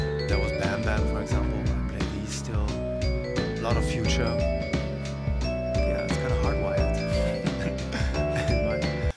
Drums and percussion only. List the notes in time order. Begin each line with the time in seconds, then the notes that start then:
0.29 kick, closed hi-hat
0.63 snare, closed hi-hat
0.83 kick, closed hi-hat
0.97 kick, closed hi-hat
1.31 kick, closed hi-hat
1.66 kick, closed hi-hat
2.00 snare, closed hi-hat
2.32 closed hi-hat
2.54 kick
2.68 closed hi-hat
3.02 kick, closed hi-hat
3.36 snare, closed hi-hat
3.56 closed hi-hat
3.70 kick, closed hi-hat
4.05 kick, closed hi-hat
4.39 kick, closed hi-hat
4.60 snare
4.73 snare, closed hi-hat
5.05 closed hi-hat
5.27 kick
5.41 closed hi-hat
5.74 kick, closed hi-hat
6.09 snare, closed hi-hat
6.29 kick, closed hi-hat
6.43 kick, closed hi-hat
6.77 kick, closed hi-hat
6.97 closed hi-hat
7.12 kick, closed hi-hat
7.46 snare, closed hi-hat
7.78 snare, closed hi-hat
8.00 kick, closed hi-hat
8.14 closed hi-hat
8.48 kick, closed hi-hat
8.82 snare, closed hi-hat
9.03 kick